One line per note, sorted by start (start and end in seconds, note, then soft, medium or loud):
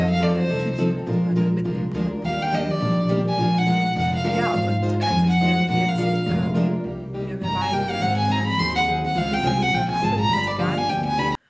0.00 0.37 F2 medium
0.00 0.10 D#4 medium
0.00 0.10 A4 medium
0.11 0.24 F5 loud
0.21 0.31 F3 loud
0.21 0.31 C4 medium
0.21 0.32 D#4 loud
0.21 0.32 A4 loud
0.21 0.37 D5 medium
0.38 0.76 C5 loud
0.48 0.95 C2 loud
0.48 0.68 F3 medium
0.48 0.68 C4 medium
0.48 0.69 D#4 medium
0.48 0.69 A4 medium
0.79 0.89 F3 loud
0.79 0.89 C4 loud
0.79 0.89 D#4 loud
0.79 0.89 A4 loud
0.94 1.08 C4 medium
0.94 1.08 D#4 medium
0.94 1.07 A4 medium
1.07 1.53 A#1 medium
1.07 1.26 F3 medium
1.07 1.26 G#3 medium
1.07 1.26 D4 medium
1.07 1.27 F4 medium
1.07 1.27 A#4 medium
1.36 1.47 F3 medium
1.36 1.47 G#3 loud
1.36 1.47 D4 medium
1.36 1.47 F4 medium
1.36 1.47 A#4 loud
1.64 1.90 C2 medium
1.64 1.83 F3 medium
1.64 1.84 G#3 medium
1.64 1.84 D4 medium
1.64 1.84 F4 medium
1.64 1.84 A#4 medium
1.93 2.18 D2 medium
1.93 2.04 F3 loud
1.93 2.04 G#3 medium
1.93 2.05 D4 medium
1.93 2.05 F4 loud
1.93 2.05 A#4 loud
2.11 2.23 D4 soft
2.11 2.23 F4 medium
2.11 2.23 A#4 medium
2.22 2.69 D#2 medium
2.22 2.42 D#3 medium
2.22 2.42 G3 medium
2.22 2.42 A#3 medium
2.22 2.42 D4 medium
2.22 2.42 G4 medium
2.22 2.44 F5 medium
2.42 2.56 G5 loud
2.52 2.62 D#3 medium
2.52 2.63 G3 loud
2.52 2.63 A#3 medium
2.52 2.63 D4 medium
2.52 2.63 G4 medium
2.52 2.73 D#5 medium
2.71 3.11 D5 medium
2.81 3.27 A#1 loud
2.81 3.00 D#3 medium
2.81 3.00 G3 medium
2.81 3.00 A#3 medium
2.81 3.00 D4 medium
2.81 3.00 G4 medium
3.10 3.20 D#3 medium
3.10 3.20 G3 loud
3.10 3.20 A#3 loud
3.10 3.20 D4 medium
3.10 3.21 G4 loud
3.27 3.39 A#3 soft
3.27 3.38 D4 medium
3.27 3.39 G4 medium
3.27 3.60 G#5 loud
3.38 3.84 A#1 loud
3.38 3.58 F3 medium
3.38 3.58 G#3 medium
3.38 3.58 D4 medium
3.38 3.58 F4 medium
3.38 3.58 A#4 medium
3.58 3.98 F#5 loud
3.67 3.78 F3 medium
3.67 3.78 G#3 medium
3.67 3.78 D4 loud
3.67 3.78 F4 loud
3.67 3.79 A#4 loud
3.95 4.42 F1 loud
3.95 4.15 F3 medium
3.95 4.15 G#3 medium
3.95 4.15 D4 medium
3.95 4.15 F4 medium
3.95 4.15 A#4 medium
3.95 4.13 F#5 medium
4.15 4.26 F5 loud
4.24 4.35 F3 loud
4.24 4.35 G#3 loud
4.24 4.35 D4 loud
4.24 4.35 F4 loud
4.24 4.35 A#4 loud
4.24 4.69 F5 loud
4.40 4.54 D4 medium
4.40 4.52 F4 medium
4.40 4.53 A#4 medium
4.53 5.00 G#1 medium
4.53 4.72 G#3 medium
4.53 4.73 D#4 medium
4.53 4.72 F4 medium
4.53 4.73 C5 medium
4.82 4.92 G#3 medium
4.82 4.93 D#4 loud
4.82 4.93 F4 loud
4.82 4.93 C5 loud
5.02 5.27 G#5 loud
5.10 5.57 F2 loud
5.10 5.30 G#3 medium
5.10 5.30 D#4 medium
5.10 5.30 F4 medium
5.10 5.31 C5 medium
5.30 5.68 F#5 loud
5.40 5.51 G#3 loud
5.40 5.51 D#4 loud
5.40 5.51 F4 loud
5.40 5.51 C5 loud
5.57 5.69 D#4 soft
5.57 5.69 F4 medium
5.57 5.69 C5 medium
5.68 6.15 A#1 loud
5.68 5.88 F3 medium
5.68 5.88 G#3 medium
5.68 5.88 D4 medium
5.68 5.88 F4 medium
5.68 5.88 A#4 medium
5.68 5.90 F#5 loud
5.89 6.00 F5 loud
5.98 6.08 F3 medium
5.98 6.08 G#3 loud
5.98 6.08 D4 loud
5.98 6.08 F4 loud
5.98 6.09 A#4 loud
5.98 6.42 F5 medium
6.26 6.73 F1 loud
6.26 6.45 F3 medium
6.26 6.45 G#3 medium
6.26 6.45 D4 medium
6.26 6.46 F4 medium
6.26 6.46 A#4 medium
6.54 6.65 F3 loud
6.54 6.65 G#3 loud
6.54 6.65 D4 loud
6.54 6.65 F4 loud
6.54 6.66 A#4 loud
6.71 6.85 D4 medium
6.71 6.85 F4 medium
6.71 6.84 A#4 medium
6.84 7.31 C2 medium
6.84 7.03 C3 medium
6.84 7.03 G3 medium
6.84 7.04 A#3 medium
6.84 7.04 D#4 medium
6.84 7.04 G4 medium
7.13 7.24 C3 medium
7.13 7.24 G3 medium
7.13 7.24 A#3 medium
7.13 7.24 D#4 loud
7.13 7.24 G4 medium
7.41 7.88 G1 medium
7.41 7.61 C3 medium
7.41 7.61 G3 medium
7.41 7.62 A#3 medium
7.41 7.62 D#4 medium
7.41 7.62 G4 medium
7.41 7.63 A#5 medium
7.61 7.75 G#5 loud
7.72 7.82 C3 loud
7.72 7.82 G3 medium
7.72 7.82 A#3 loud
7.72 7.82 D#4 medium
7.72 7.82 G4 loud
7.72 7.92 G5 medium
7.88 8.01 A#3 soft
7.88 8.00 D#4 medium
7.88 8.00 G4 soft
7.88 8.03 F5 loud
8.00 8.46 G#1 medium
8.00 8.19 D#3 medium
8.00 8.20 F#3 medium
8.00 8.20 C4 medium
8.00 8.20 D#4 medium
8.00 8.20 G#4 medium
8.00 8.17 F#5 loud
8.18 8.33 G#5 loud
8.29 8.39 D#3 medium
8.29 8.40 F#3 medium
8.29 8.40 C4 loud
8.29 8.40 D#4 loud
8.29 8.40 G#4 loud
8.29 8.46 A#5 medium
8.47 8.61 B5 loud
8.58 9.04 D#2 medium
8.58 8.77 D#3 medium
8.58 8.77 F#3 medium
8.58 8.77 C4 medium
8.58 8.77 D#4 medium
8.58 8.78 G#4 medium
8.58 8.75 C6 medium
8.76 8.83 F#5 loud
8.88 8.98 D#3 medium
8.88 8.98 F#3 loud
8.88 8.98 C4 loud
8.88 8.98 D#4 loud
8.88 8.98 G#4 loud
9.03 9.16 C4 soft
9.03 9.16 D#4 medium
9.03 9.15 G#4 medium
9.03 9.20 F#5 medium
9.15 9.39 C#2 medium
9.15 9.34 C#3 medium
9.15 9.34 G#3 medium
9.15 9.35 C4 medium
9.15 9.35 F4 medium
9.15 9.35 G#4 medium
9.15 9.35 F5 loud
9.34 9.49 G5 loud
9.43 9.68 C2 medium
9.43 9.55 C#3 loud
9.43 9.55 G#3 loud
9.43 9.55 C4 loud
9.43 9.55 F4 loud
9.43 9.55 G#4 loud
9.47 9.64 G#5 loud
9.63 9.76 F#5 loud
9.73 9.98 A#1 medium
9.73 9.92 C#3 medium
9.73 9.92 G#3 medium
9.73 9.92 C4 medium
9.73 9.92 F4 medium
9.73 9.93 G#4 medium
9.73 9.89 G5 medium
9.90 10.05 G#5 loud
10.01 10.27 G#1 medium
10.01 10.12 C#3 loud
10.01 10.12 G#3 loud
10.01 10.12 C4 loud
10.01 10.13 F4 loud
10.01 10.13 G#4 loud
10.01 10.20 A5 medium
10.18 10.30 C4 soft
10.18 10.31 F4 medium
10.18 10.30 G#4 medium
10.18 10.35 A#5 loud
10.29 10.76 G1 loud
10.29 10.50 D3 medium
10.29 10.50 F3 medium
10.29 10.50 B3 medium
10.29 10.50 D4 medium
10.29 10.50 G4 medium
10.29 10.49 B5 loud
10.50 10.63 D5 medium
10.58 10.70 D3 medium
10.58 10.69 F3 loud
10.58 10.70 B3 loud
10.58 10.70 D4 loud
10.58 10.70 G4 loud
10.58 10.79 F5 medium
10.78 10.91 G#5 loud
10.88 11.35 D2 loud
10.88 11.07 D3 medium
10.88 11.07 F3 medium
10.88 11.08 B3 medium
10.88 11.07 D4 medium
10.88 11.08 G4 medium
10.88 11.05 G5 medium
11.06 11.20 G#5 loud
11.17 11.28 D3 loud
11.17 11.28 F3 loud
11.17 11.28 B3 loud
11.17 11.28 D4 medium
11.17 11.28 G4 loud
11.17 11.34 B5 loud